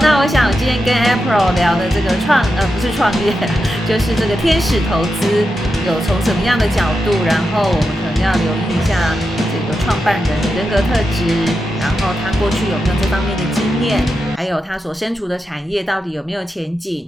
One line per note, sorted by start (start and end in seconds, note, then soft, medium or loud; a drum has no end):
0.00 0.28 D2 medium
0.00 0.31 D3 medium
0.00 0.32 B3 medium
0.00 snare loud
0.00 ride medium
0.34 0.49 D2 medium
0.34 0.51 D3 medium
0.34 0.51 B3 medium
0.34 kick medium
0.34 ride medium
0.52 0.80 A1 medium
0.52 1.01 A2 medium
0.52 1.01 E3 medium
0.52 kick loud
0.52 ride medium
0.87 1.01 A1 medium
0.87 ride medium
1.04 1.32 A1 medium
1.04 1.36 A2 medium
1.04 1.36 F#3 medium
1.04 snare loud
1.04 ride loud
1.38 1.53 A1 medium
1.38 1.55 A2 medium
1.38 1.55 F#3 medium
1.38 ride medium
1.48 kick medium
1.56 1.84 A1 medium
1.56 2.05 A2 medium
1.56 2.05 E3 medium
1.56 kick loud
1.56 ride loud
1.91 2.05 A1 medium
1.91 kick medium
1.91 ride medium
2.08 2.36 A1 medium
2.08 2.40 A2 medium
2.08 2.40 F#3 medium
2.08 snare loud
2.08 ride loud
2.43 2.57 A1 medium
2.43 2.59 A2 medium
2.43 2.59 F#3 medium
2.43 kick medium
2.43 ride medium
2.60 2.88 A1 loud
2.60 3.09 A2 medium
2.60 3.09 E3 loud
2.60 kick loud
2.60 ride loud
2.95 3.09 A1 medium
2.95 ride medium
3.13 3.40 A1 medium
3.13 3.44 A2 medium
3.13 3.44 F#3 loud
3.13 snare loud
3.13 ride loud
3.47 3.62 A1 medium
3.47 3.63 A2 medium
3.47 3.63 F#3 medium
3.47 ride medium
3.56 kick medium
3.64 3.92 A1 medium
3.64 4.13 A2 medium
3.64 4.14 E3 loud
3.64 kick medium
3.64 ride medium
4.00 4.14 A1 medium
4.00 kick medium
4.00 ride medium
4.10 snare soft
4.16 4.45 A1 loud
4.16 4.48 A2 medium
4.16 4.48 F#3 medium
4.16 snare loud
4.16 ride medium
4.51 4.66 A1 medium
4.51 4.68 A2 medium
4.51 4.68 F#3 medium
4.51 kick medium
4.51 ride medium
4.69 4.97 A1 loud
4.69 5.18 A2 medium
4.69 5.18 E3 loud
4.69 kick loud
4.69 ride loud
5.03 5.18 A1 medium
5.03 ride medium
5.21 5.49 A1 medium
5.21 5.52 A2 medium
5.21 5.53 F#3 medium
5.21 snare loud
5.21 ride loud
5.55 5.70 A1 loud
5.55 5.72 A2 medium
5.55 5.72 F#3 medium
5.55 ride medium
5.65 kick medium
5.73 6.01 A1 medium
5.73 6.22 A2 medium
5.73 6.22 E3 loud
5.73 kick loud
5.73 ride loud
6.08 6.22 A1 loud
6.08 kick medium
6.08 ride medium
6.25 6.53 A1 medium
6.25 6.56 A2 medium
6.25 6.56 F#3 medium
6.25 snare loud
6.25 ride medium
6.59 6.74 A1 medium
6.59 6.76 A2 medium
6.59 6.76 F#3 medium
6.59 kick medium
6.59 ride medium
6.77 7.05 A1 loud
6.77 7.26 A2 medium
6.77 7.26 E3 medium
6.77 kick loud
6.77 ride loud
7.12 7.26 A1 medium
7.12 ride medium
7.29 7.57 A1 medium
7.29 7.61 A2 medium
7.29 7.61 F#3 medium
7.29 snare loud
7.29 ride loud
7.64 7.78 A1 medium
7.64 7.80 A2 medium
7.64 7.80 F#3 medium
7.64 ride medium
7.73 kick medium
7.82 8.09 A1 medium
7.82 8.30 A2 medium
7.82 8.31 E3 medium
7.82 kick loud
7.82 ride medium
8.16 8.30 A1 medium
8.16 kick medium
8.16 ride medium
8.33 8.61 A1 medium
8.33 8.65 A2 medium
8.33 8.65 F#3 medium
8.33 snare loud
8.33 ride medium
8.68 8.83 A1 medium
8.68 8.84 A2 medium
8.68 8.85 F#3 medium
8.68 snare medium
8.76 floor tom medium
8.85 9.13 A1 medium
8.85 9.35 A2 medium
8.85 9.35 E3 loud
8.85 kick loud
8.85 crash loud
8.85 ride medium
9.21 9.35 A1 medium
9.21 ride medium
9.38 9.65 A1 medium
9.38 9.69 A2 medium
9.38 9.70 F#3 loud
9.38 snare loud
9.38 ride medium
9.72 9.86 A1 medium
9.72 9.88 A2 medium
9.72 9.89 F#3 medium
9.72 ride medium
9.81 kick medium
9.90 10.18 A1 loud
9.90 10.39 A2 medium
9.90 10.39 E3 loud
9.90 kick loud
9.90 ride loud
10.25 10.39 A1 medium
10.25 kick medium
10.25 ride medium
10.35 snare soft
10.42 10.70 A1 medium
10.42 10.73 A2 medium
10.42 10.74 F#3 medium
10.42 snare loud
10.42 ride loud
10.76 10.91 A1 medium
10.76 10.93 A2 medium
10.76 10.93 F#3 medium
10.76 kick medium
10.76 ride medium
10.94 11.22 A1 loud
10.94 11.43 A2 medium
10.94 11.43 E3 loud
10.94 kick loud
10.94 ride loud
11.29 11.43 A1 medium
11.29 ride medium
11.46 11.74 A1 medium
11.46 11.78 A2 medium
11.46 11.78 F#3 loud
11.46 snare loud
11.46 ride medium
11.81 11.95 A1 medium
11.81 11.97 A2 medium
11.81 11.97 F#3 medium
11.81 ride medium
11.90 kick medium
11.98 12.26 A1 medium
11.98 12.47 A2 medium
11.98 12.48 E3 loud
11.98 kick loud
11.98 ride loud
12.33 12.48 A1 medium
12.33 kick medium
12.33 ride medium
12.51 12.79 A1 loud
12.51 12.82 A2 medium
12.51 12.82 F#3 medium
12.51 snare loud
12.51 ride loud
12.85 13.00 C#2 medium
12.85 13.02 A2 medium
12.85 13.02 F#3 medium
12.85 kick medium
12.85 ride medium
13.03 13.31 D2 loud
13.03 13.53 D3 loud
13.03 13.53 A3 loud
13.03 kick loud
13.03 ride loud
13.38 13.52 D2 medium
13.38 ride medium
13.55 13.83 D2 medium
13.55 13.87 D3 medium
13.55 13.87 B3 medium
13.55 snare loud
13.55 ride medium
13.89 14.04 D2 medium
13.89 14.06 D3 medium
13.89 14.06 B3 medium
13.89 ride medium
13.99 kick medium
14.07 14.35 D2 medium
14.07 14.36 D3 medium
14.07 14.36 A3 medium
14.07 kick loud
14.07 ride medium